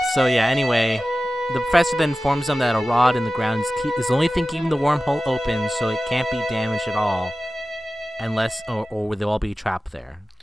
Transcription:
0.00 0.17 F#5 medium
0.20 1.03 E5 soft
1.02 1.96 B4 soft
1.99 3.05 A4 soft
3.04 4.53 B4 soft
4.55 4.78 E4 soft
4.77 7.18 B4 soft
4.77 8.70 E5 soft

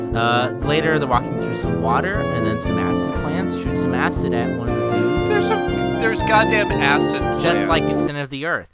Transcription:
0.00 0.58 A3 medium
0.00 0.58 C4 medium
0.00 0.57 F4 loud
0.10 0.53 A2 medium
0.10 concert bass drum medium
0.37 0.46 A3 medium
0.37 0.46 C4 medium
0.37 0.46 F4 medium
0.37 0.48 F4 medium
0.37 snare medium
0.61 1.03 D2 medium
0.61 1.59 F3 medium
0.61 2.46 A3 medium
0.61 1.13 E4 medium
0.61 0.86 G4 loud
0.61 concert bass drum medium
0.61 snare medium
0.61 crash soft
0.87 0.96 A3 medium
0.87 0.96 F4 medium
0.87 1.38 A4 medium
1.01 snare medium
1.11 1.54 A1 medium
1.11 1.37 D4 medium
1.11 concert bass drum medium
1.11 snare medium
1.36 1.46 A3 medium
1.36 1.46 F4 medium
1.36 1.62 F4 medium
1.36 1.64 A#4 loud
1.50 snare medium
1.63 2.05 E2 medium
1.63 2.46 G3 medium
1.63 2.14 E4 medium
1.63 1.74 G4 loud
1.63 concert bass drum medium
1.63 snare medium
1.87 1.98 G3 medium
1.87 1.98 A3 medium
1.87 1.98 E4 medium
1.87 1.99 A4 medium
1.87 snare medium
2.02 snare medium
2.12 2.55 E2 medium
2.12 2.36 C#4 medium
2.12 2.60 C#5 loud
2.12 concert bass drum medium
2.37 2.48 G3 medium
2.37 2.48 A3 medium
2.37 2.49 E4 medium
2.37 2.48 E4 medium
2.37 snare medium
2.63 3.06 F2 medium
2.63 4.63 F3 medium
2.63 4.63 A3 medium
2.63 2.87 D4 medium
2.63 3.11 D5 loud
2.63 concert bass drum medium
2.63 snare medium
2.88 2.99 F3 medium
2.88 2.99 A3 medium
2.88 3.12 C4 medium
2.88 2.99 D4 medium
3.02 snare medium
3.13 3.57 F2 medium
3.13 3.44 D4 medium
3.13 3.40 A#4 loud
3.13 concert bass drum medium
3.13 snare medium
3.39 3.49 F3 medium
3.39 3.49 A3 medium
3.39 3.49 D4 medium
3.39 3.65 A4 loud
3.53 snare medium
3.65 4.08 F2 loud
3.65 4.12 D4 medium
3.65 4.12 F4 medium
3.65 concert bass drum medium
3.65 snare medium
3.91 4.00 F3 medium
3.91 4.00 A3 medium
3.91 4.00 D4 medium
4.16 4.58 F2 medium
4.16 4.40 F4 medium
4.16 concert bass drum medium
4.16 snare medium
4.41 4.51 F3 medium
4.41 4.51 A3 medium
4.41 4.51 D4 medium
4.41 4.53 G4 medium
4.41 4.53 C5 loud
4.67 5.09 A#1 medium
4.67 6.66 F3 medium
4.67 5.65 D4 medium
4.67 6.20 F4 loud
4.67 4.91 D5 medium
4.67 concert bass drum medium
4.67 snare medium
4.67 crash medium
4.91 5.02 F3 medium
4.91 5.02 A#3 medium
4.91 5.01 D4 medium
4.91 5.39 F5 loud
5.05 snare medium
5.17 5.55 F2 medium
5.17 concert bass drum medium
5.17 snare medium
5.42 5.52 F3 medium
5.42 5.52 A#3 medium
5.42 5.52 D4 medium
5.42 5.66 G5 loud
5.55 snare medium
5.68 6.10 C2 medium
5.68 6.71 D#4 loud
5.68 5.92 F5 loud
5.68 concert bass drum medium
5.68 snare medium
5.93 6.02 F3 medium
5.93 6.02 D#4 medium
5.93 6.02 F4 medium
5.93 6.05 G5 loud
5.93 snare medium
6.07 snare medium
6.18 6.61 C2 medium
6.18 6.45 D#4 medium
6.18 6.66 A5 loud
6.18 concert bass drum medium
6.43 6.53 F3 medium
6.43 6.53 D#4 medium
6.43 6.53 F4 medium
6.43 6.69 F4 loud
6.43 snare medium
6.69 7.12 D2 loud
6.69 8.08 F3 medium
6.69 8.08 D4 medium
6.69 7.17 G4 loud
6.69 7.17 A#5 loud
6.69 concert bass drum medium
6.69 snare medium
6.94 7.03 A#3 medium
6.94 7.04 D4 medium
6.94 7.03 F4 medium
7.08 snare medium
7.20 7.63 D2 medium
7.20 7.72 F4 medium
7.20 7.32 G5 loud
7.20 concert bass drum medium
7.20 snare medium
7.45 7.54 A#3 medium
7.45 7.54 D4 medium
7.45 7.54 F4 medium
7.45 7.57 F5 loud
7.59 snare medium
7.70 8.08 D2 loud
7.70 7.97 G4 loud
7.70 8.08 D5 loud
7.70 concert bass drum medium
7.70 snare medium
7.96 8.05 A#3 medium
7.96 8.05 D4 medium
7.96 8.08 F4 medium
7.96 8.05 F4 medium
7.96 snare medium

